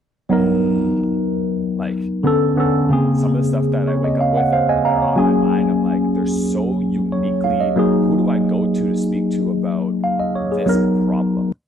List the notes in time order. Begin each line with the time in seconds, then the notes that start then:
0.29 F#3 B3 D#4 A#4
2.23 D3 B3 C#4 A4
2.56 D3 B3 C#4 A4
2.89 C#3 A#3 C4 G#4
3.88 C#5
4.04 D#5
4.21 F5
4.37 F#5
4.53 C5 F5
4.69 D#5 G#5
4.85 F5 A#5
5.02 C#5
5.16 F#3 A#3 C#4 G#4 G#5
7.12 C#5
7.44 F5
7.60 D#5
7.76 F#3 A#3 D#4 G#4
10.04 F5
10.20 D#5
10.35 C#5
10.52 G#4
10.66 F#3 B3 D4 A#4
10.74 D#4